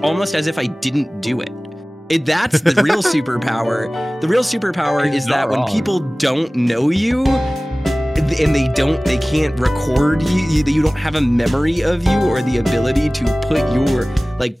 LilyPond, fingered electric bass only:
\new Staff \with { instrumentName = "Fingered electric bass" } { \clef bass \time 4/4 \key c \lydian \tempo 4 = 100 r1 | r1 | r1 | c,8 r16 c,16 c,8 b,,8 c,8 c,8 c,8 c,8 |
g,,8 r16 g,,16 g,,8 fis,,8 g,,8 g,,8 g,,8 g,,8 | g,,8 r16 g,,16 g,,8 fis,,8 g,,8 g,,8 g,,8 a,,8 | }